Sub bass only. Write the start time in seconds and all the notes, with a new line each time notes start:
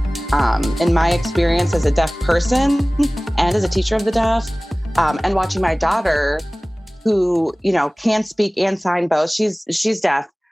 0.05 G1
0.29 G1
0.53 G1
0.63 G1
1.01 G1
1.11 F1
1.49 G1
1.59 G2
1.73 A#1
1.97 G1
2.21 G1
2.45 G1
2.55 G1
2.93 G1
3.03 F1
3.41 G1
3.51 G2
3.65 A#1
3.89 G1
4.13 G1
4.37 G1
4.47 G1
4.85 G1
4.95 F1
5.33 G1
5.43 G2
5.57 A#1
5.81 G1
6.05 G1
6.29 G1
6.39 G1
6.77 G1
6.87 F1
7.25 G1
7.35 G2
7.49 A#1
7.73 G1
7.97 G1
8.21 G1
8.31 G1
8.69 G1
8.79 D1
8.93 G1
9.17 G1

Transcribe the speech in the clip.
um, in my experience as a deaf person and as a teacher of the deaf, um, and watching my daughter, who you know can speak and sign both, she's she's deaf.